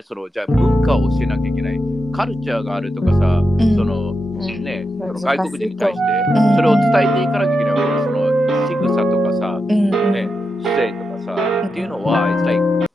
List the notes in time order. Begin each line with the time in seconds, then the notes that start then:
0.48 D3 A#3
0.54 A#1 C4 A4
3.02 F#3 A#3
3.07 F#1 F4 G#4
5.96 F#5
6.27 D3 A#3
6.32 C4 F5
6.36 A4
7.04 D4 A4 C5
7.40 D5
7.76 D4 A4 C5
8.06 B4
8.13 C5
8.48 D4 A4 C5
8.80 F#3 A#3
8.85 F4 G#4 C#5
9.92 G#4 A#4 F5
10.65 G#4 A#4 F5
11.37 G#4 A#4 F5
12.05 D#3 C#4
12.11 F3 D#4 C5
12.81 D#4 F4 C5